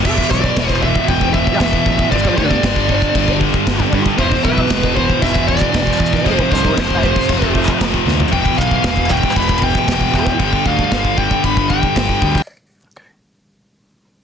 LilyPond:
<<
  \new Staff \with { instrumentName = "Lead electric guitar" } { \time 4/4 \key e \phrygian \tempo 4 = 116 e''8 d''4 e''8 g''8 e''4. | d''8 d''2 r4. | c''8 b'4 c''8 e''8 d''4. | c''8 c''2 r4. |
g''8 f''4 g''8 b''8 g''4. | g''8 f''4 g''8 b''8 g''4. | }
  \new Staff \with { instrumentName = "Distorted electric guitar" } { \clef bass \time 4/4 \key e \phrygian <e, b, e>1 | <g, d g>1 | <e, b, e>1 | <f, c f>1 |
<e, b, e>1 | <g, d g>1 | }
  \new Staff \with { instrumentName = "Distorted electric guitar" } { \clef bass \time 4/4 \key e \phrygian <e, b, e>4. <e, b, e>2~ <e, b, e>8 | <g, d g>4. <g, d g>2~ <g, d g>8 | <e, b, e>4. <e, b, e>2~ <e, b, e>8 | <f, c f>4. <f, c f>2~ <f, c f>8 |
<e, b, e>4. <e, b, e>2~ <e, b, e>8 | <g, d g>4. <g, d g>2~ <g, d g>8 | }
  \new Staff \with { instrumentName = "Picked electric bass" } { \clef bass \time 4/4 \key e \phrygian e,,8 b,,8 e,,4 e,,4 e,,8 a,,8 | g,,8 d,8 g,,4 g,,4 g,,8 g,8 | e,,8 b,,8 e,,4 e,,4 e,,8 e,8 | f,,8 c,8 f,,4 f,,4 f,,8 d,8 |
e,,8 b,,8 e,,4 e,,4 e,,8 e,8 | g,,8 d,8 g,,4 g,,4 g,,8 d,8 | }
  \new DrumStaff \with { instrumentName = "Drums" } \drummode { \time 4/4 <cymc bd>16 bd16 bd16 bd16 <cymc bd sn>16 bd16 bd16 bd16 <cymc bd>16 bd16 bd16 bd16 <cymc bd sn>16 bd16 bd16 bd16 | <cymc bd>16 bd16 bd16 bd16 <cymc bd sn>16 bd16 bd16 bd16 <cymc bd>16 bd16 bd16 bd16 <cymc bd sn>16 bd16 bd16 bd16 | <cymc bd>16 bd16 bd16 bd16 <cymc bd sn>16 bd16 bd16 bd16 <cymc bd>16 bd16 bd16 bd16 <cymc bd sn>16 bd16 bd16 bd16 | <cymc bd>16 bd16 bd16 bd16 <cymc bd sn>16 bd16 bd16 bd16 <cymc bd>16 bd16 bd16 bd16 <cymc bd sn>16 bd16 sn16 tomfh16 |
<cymc bd>16 bd16 bd16 bd16 <cymc bd sn>16 bd16 bd16 bd16 <cymc bd>16 bd16 bd16 bd16 <cymc bd sn>16 bd16 bd16 bd16 | <cymc bd>16 bd16 bd16 bd16 <cymc bd sn>16 bd16 bd16 bd16 <cymc bd>16 bd16 bd16 bd16 <cymc bd sn>16 bd16 bd16 bd16 | }
>>